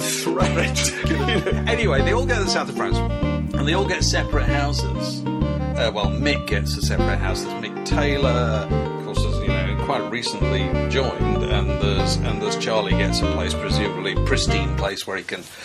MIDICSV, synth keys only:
0, 0, Header, 1, 2, 480
1, 0, Start_track
1, 0, Key_signature, -2, "minor"
1, 0, Tempo, 625000
1, 1518, Time_signature, 4, 2, 24, 8
1, 11430, End_track
2, 0, Start_track
2, 0, Title_t, "Synth keys"
2, 0, Program_c, 0, 88
2, 0, Control_c, 0, 64, 127
2, 0, Note_on_c, 0, 51, 76
2, 0, Note_on_c, 0, 58, 68
2, 0, Note_on_c, 0, 60, 69
2, 0, Note_on_c, 0, 67, 88
2, 162, Note_off_c, 0, 51, 0
2, 165, Note_off_c, 0, 58, 0
2, 168, Note_off_c, 0, 60, 0
2, 172, Note_off_c, 0, 67, 0
2, 195, Note_on_c, 0, 51, 78
2, 203, Note_on_c, 0, 58, 73
2, 208, Note_on_c, 0, 60, 68
2, 215, Note_on_c, 0, 67, 82
2, 308, Note_on_c, 0, 50, 78
2, 312, Note_off_c, 0, 60, 0
2, 314, Note_off_c, 0, 51, 0
2, 314, Note_on_c, 0, 57, 73
2, 318, Note_off_c, 0, 58, 0
2, 321, Note_on_c, 0, 60, 73
2, 324, Note_off_c, 0, 67, 0
2, 328, Control_c, 0, 64, 0
2, 328, Note_on_c, 0, 66, 87
2, 471, Control_c, 0, 64, 127
2, 1135, Note_off_c, 0, 50, 0
2, 1138, Note_off_c, 0, 57, 0
2, 1141, Note_off_c, 0, 60, 0
2, 1145, Note_off_c, 0, 66, 0
2, 1508, Note_on_c, 0, 50, 73
2, 1516, Note_on_c, 0, 55, 69
2, 1522, Note_on_c, 0, 58, 70
2, 1527, Control_c, 0, 64, 0
2, 1529, Note_on_c, 0, 65, 84
2, 1684, Control_c, 0, 64, 127
2, 1823, Note_off_c, 0, 50, 0
2, 1827, Note_off_c, 0, 55, 0
2, 1830, Note_off_c, 0, 58, 0
2, 1833, Note_off_c, 0, 65, 0
2, 1872, Note_on_c, 0, 50, 75
2, 1878, Note_on_c, 0, 55, 71
2, 1885, Note_on_c, 0, 58, 73
2, 1892, Note_on_c, 0, 65, 84
2, 2081, Note_off_c, 0, 50, 0
2, 2084, Note_off_c, 0, 55, 0
2, 2087, Note_off_c, 0, 58, 0
2, 2090, Note_off_c, 0, 65, 0
2, 2112, Note_on_c, 0, 50, 74
2, 2119, Note_on_c, 0, 55, 69
2, 2125, Note_on_c, 0, 58, 74
2, 2131, Note_on_c, 0, 65, 88
2, 2465, Note_off_c, 0, 55, 0
2, 2467, Note_on_c, 0, 62, 78
2, 2472, Note_off_c, 0, 58, 0
2, 2473, Note_off_c, 0, 50, 0
2, 2474, Note_on_c, 0, 55, 72
2, 2481, Note_on_c, 0, 58, 73
2, 2482, Note_off_c, 0, 65, 0
2, 2488, Note_on_c, 0, 63, 90
2, 2489, Control_c, 0, 64, 0
2, 2639, Control_c, 0, 64, 127
2, 3295, Note_off_c, 0, 62, 0
2, 3298, Note_off_c, 0, 55, 0
2, 3301, Note_off_c, 0, 58, 0
2, 3305, Note_off_c, 0, 63, 0
2, 3427, Note_on_c, 0, 48, 74
2, 3434, Note_on_c, 0, 55, 68
2, 3440, Note_on_c, 0, 58, 69
2, 3447, Note_on_c, 0, 63, 83
2, 3449, Control_c, 0, 64, 0
2, 3591, Control_c, 0, 64, 127
2, 3742, Note_off_c, 0, 48, 0
2, 3746, Note_off_c, 0, 55, 0
2, 3748, Note_off_c, 0, 58, 0
2, 3752, Note_off_c, 0, 63, 0
2, 3793, Note_on_c, 0, 48, 77
2, 3799, Note_on_c, 0, 55, 69
2, 3806, Note_on_c, 0, 58, 69
2, 3813, Note_on_c, 0, 62, 87
2, 4001, Note_off_c, 0, 48, 0
2, 4004, Note_off_c, 0, 55, 0
2, 4008, Note_off_c, 0, 58, 0
2, 4011, Note_off_c, 0, 62, 0
2, 4033, Note_on_c, 0, 48, 75
2, 4039, Note_on_c, 0, 55, 75
2, 4045, Note_on_c, 0, 58, 69
2, 4051, Note_on_c, 0, 63, 86
2, 4136, Note_off_c, 0, 48, 0
2, 4145, Note_on_c, 0, 48, 76
2, 4151, Note_on_c, 0, 54, 73
2, 4156, Note_off_c, 0, 55, 0
2, 4158, Note_on_c, 0, 57, 74
2, 4159, Note_off_c, 0, 58, 0
2, 4162, Note_off_c, 0, 63, 0
2, 4165, Note_on_c, 0, 62, 89
2, 4167, Control_c, 0, 64, 0
2, 4294, Control_c, 0, 64, 127
2, 4973, Note_off_c, 0, 48, 0
2, 4976, Note_off_c, 0, 54, 0
2, 4980, Note_off_c, 0, 57, 0
2, 4983, Note_off_c, 0, 62, 0
2, 5348, Note_on_c, 0, 50, 75
2, 5355, Note_on_c, 0, 55, 72
2, 5360, Note_on_c, 0, 58, 69
2, 5367, Note_on_c, 0, 65, 82
2, 5369, Control_c, 0, 64, 0
2, 5525, Control_c, 0, 64, 127
2, 5971, Note_off_c, 0, 50, 0
2, 5974, Note_off_c, 0, 55, 0
2, 5977, Note_off_c, 0, 58, 0
2, 5980, Note_off_c, 0, 65, 0
2, 6065, Note_on_c, 0, 50, 74
2, 6072, Note_on_c, 0, 55, 72
2, 6078, Note_on_c, 0, 58, 68
2, 6085, Note_on_c, 0, 62, 81
2, 6303, Note_off_c, 0, 58, 0
2, 6306, Note_on_c, 0, 51, 80
2, 6309, Note_off_c, 0, 62, 0
2, 6312, Note_off_c, 0, 50, 0
2, 6313, Note_on_c, 0, 58, 76
2, 6315, Note_off_c, 0, 55, 0
2, 6318, Note_on_c, 0, 62, 70
2, 6325, Note_on_c, 0, 67, 86
2, 6328, Control_c, 0, 64, 0
2, 6479, Control_c, 0, 64, 127
2, 6622, Note_off_c, 0, 51, 0
2, 6625, Note_off_c, 0, 58, 0
2, 6628, Note_off_c, 0, 62, 0
2, 6631, Note_off_c, 0, 67, 0
2, 6671, Note_on_c, 0, 51, 77
2, 6677, Note_on_c, 0, 58, 70
2, 6683, Note_on_c, 0, 62, 72
2, 6691, Note_on_c, 0, 69, 86
2, 7187, Note_off_c, 0, 51, 0
2, 7190, Note_off_c, 0, 58, 0
2, 7193, Note_off_c, 0, 62, 0
2, 7197, Note_off_c, 0, 69, 0
2, 7265, Note_on_c, 0, 50, 62
2, 7272, Note_on_c, 0, 58, 70
2, 7279, Note_on_c, 0, 60, 67
2, 7284, Note_on_c, 0, 67, 83
2, 7289, Control_c, 0, 64, 0
2, 7316, Note_on_c, 0, 51, 74
2, 7324, Note_off_c, 0, 50, 0
2, 7403, Control_c, 0, 64, 127
2, 7893, Note_off_c, 0, 58, 0
2, 7896, Note_off_c, 0, 60, 0
2, 7899, Note_off_c, 0, 67, 0
2, 7915, Note_off_c, 0, 51, 0
2, 7986, Note_on_c, 0, 50, 81
2, 7992, Note_on_c, 0, 57, 71
2, 7999, Note_on_c, 0, 60, 70
2, 8005, Note_on_c, 0, 66, 89
2, 8010, Control_c, 0, 64, 0
2, 8130, Control_c, 0, 64, 127
2, 8505, Note_off_c, 0, 50, 0
2, 8508, Note_off_c, 0, 57, 0
2, 8511, Note_off_c, 0, 60, 0
2, 8514, Note_off_c, 0, 66, 0
2, 8593, Note_on_c, 0, 50, 79
2, 8599, Note_on_c, 0, 57, 74
2, 8604, Note_on_c, 0, 60, 76
2, 8612, Note_on_c, 0, 66, 92
2, 9108, Note_off_c, 0, 50, 0
2, 9111, Note_off_c, 0, 57, 0
2, 9114, Note_off_c, 0, 60, 0
2, 9117, Note_off_c, 0, 66, 0
2, 9189, Note_on_c, 0, 53, 78
2, 9197, Note_on_c, 0, 58, 70
2, 9202, Note_on_c, 0, 62, 68
2, 9208, Control_c, 0, 64, 0
2, 9209, Note_on_c, 0, 67, 85
2, 9335, Control_c, 0, 64, 127
2, 9811, Note_off_c, 0, 53, 0
2, 9815, Note_off_c, 0, 58, 0
2, 9818, Note_off_c, 0, 62, 0
2, 9821, Note_off_c, 0, 67, 0
2, 9907, Note_on_c, 0, 53, 77
2, 9914, Note_on_c, 0, 58, 73
2, 9921, Note_on_c, 0, 62, 71
2, 9927, Note_on_c, 0, 70, 82
2, 10144, Note_off_c, 0, 58, 0
2, 10148, Note_on_c, 0, 51, 82
2, 10151, Note_off_c, 0, 62, 0
2, 10153, Note_off_c, 0, 53, 0
2, 10153, Note_on_c, 0, 58, 71
2, 10160, Note_on_c, 0, 62, 72
2, 10163, Note_off_c, 0, 70, 0
2, 10166, Note_on_c, 0, 67, 87
2, 10170, Control_c, 0, 64, 0
2, 10312, Control_c, 0, 64, 127
2, 10463, Note_off_c, 0, 51, 0
2, 10465, Note_off_c, 0, 58, 0
2, 10469, Note_off_c, 0, 62, 0
2, 10472, Note_off_c, 0, 67, 0
2, 10510, Note_on_c, 0, 51, 78
2, 10516, Note_on_c, 0, 58, 72
2, 10522, Note_on_c, 0, 62, 72
2, 10529, Note_on_c, 0, 65, 67
2, 10574, Note_off_c, 0, 65, 0
2, 10578, Note_on_c, 0, 67, 85
2, 11026, Note_off_c, 0, 51, 0
2, 11030, Note_off_c, 0, 58, 0
2, 11033, Note_off_c, 0, 62, 0
2, 11061, Note_off_c, 0, 67, 0
2, 11107, Note_on_c, 0, 51, 76
2, 11114, Note_on_c, 0, 58, 70
2, 11120, Note_on_c, 0, 60, 69
2, 11127, Note_on_c, 0, 67, 81
2, 11128, Control_c, 0, 64, 0
2, 11255, Control_c, 0, 64, 127
2, 11430, Note_off_c, 0, 51, 0
2, 11430, Note_off_c, 0, 58, 0
2, 11430, Note_off_c, 0, 60, 0
2, 11430, Note_off_c, 0, 67, 0
2, 11430, End_track
0, 0, End_of_file